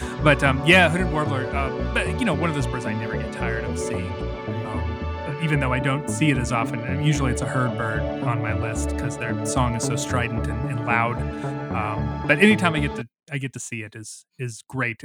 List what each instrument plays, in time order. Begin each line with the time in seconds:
Already playing: string machine B3 F#4 A4 C#5 D5, synth texture D4
0.18 analog synth bass B1
0.45 analog synth bass E2
0.72 analog synth bass F#2
0.99 analog synth bass B1
1.26 analog synth bass A2
1.52 analog synth bass D2
1.79 analog synth bass B1
2.06 analog synth bass E2
2.33 analog synth bass F#2
2.59 analog synth bass B1
2.86 analog synth bass A2
3.13 analog synth bass D2
3.40 analog synth bass B1
3.67 analog synth bass E2
3.93 analog synth bass F#2
4.20 analog synth bass B1
4.47 analog synth bass A2
4.74 analog synth bass E2
5.01 analog synth bass E2
5.27 analog synth bass D3
5.54 analog synth bass D2, synth texture D4, string machine D4
5.81 analog synth bass D3
5.93 string machine C#5
6.08 analog synth bass A2, string machine E5 F#5
6.35 analog synth bass D2
6.61 analog synth bass C#3
6.88 analog synth bass F#2
7.15 analog synth bass D2
7.42 analog synth bass D3
7.68 analog synth bass A2
7.95 analog synth bass D2
8.22 analog synth bass C#3
8.49 analog synth bass F#2
8.75 analog synth bass D2
9.02 analog synth bass D3
9.29 analog synth bass A2
9.56 analog synth bass D2
9.80 analog synth bass C#3, string machine G#5
10.10 analog synth bass F#2
10.36 analog synth bass D2
10.63 analog synth bass D3
10.74 string machine D5
10.90 analog synth bass A2
11.17 analog synth bass D2
11.44 analog synth bass C#3
11.70 analog synth bass F#2
11.97 analog synth bass D2
12.24 analog synth bass D3
12.51 analog synth bass A2
12.77 analog synth bass D2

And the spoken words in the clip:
but um, yeah, hooded warbler. Um, but you know, one of those birds I never get tired of seeing. Right. Um, even though I don't see it as often. Uh, Usually, it's a herd bird on my list because their song is so strident and, and loud. Um, but anytime I get to I get to see it is is great.